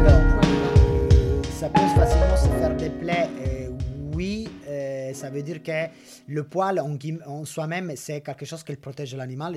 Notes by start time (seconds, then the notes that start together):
Already playing: D#1 D#3 C#4 F4 A#4
0.08 kick, closed hi-hat
0.43 snare, closed hi-hat
0.62 snare
0.76 kick, closed hi-hat
1.10 kick, closed hi-hat
1.44 closed hi-hat
1.75 G#5, snare, closed hi-hat
1.96 A#4 F5, kick
2.11 B1 D#5, open hi-hat
2.21 C#5
2.30 C#5, closed hi-hat
2.41 C#3 B3, kick, closed hi-hat
2.48 F4 D#5
2.54 F#4
2.79 closed hi-hat
3.12 snare, closed hi-hat
3.45 kick, closed hi-hat
3.80 kick, closed hi-hat
4.13 kick, closed hi-hat
4.46 snare, closed hi-hat
4.80 open hi-hat
4.99 closed hi-hat
5.11 C#3 B3, closed hi-hat
5.17 F#4 D#5
5.48 closed hi-hat
5.82 snare, closed hi-hat
6.15 closed hi-hat
6.49 closed hi-hat
6.83 closed hi-hat
7.15 snare, closed hi-hat
7.50 open hi-hat
7.69 closed hi-hat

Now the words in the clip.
pas de poils ou pas? euh, ça peut facilement se faire des plaies. euh, oui, euh, ça veut dire que le poil en, soi-même, c'est quelque chose qui protège l'animal.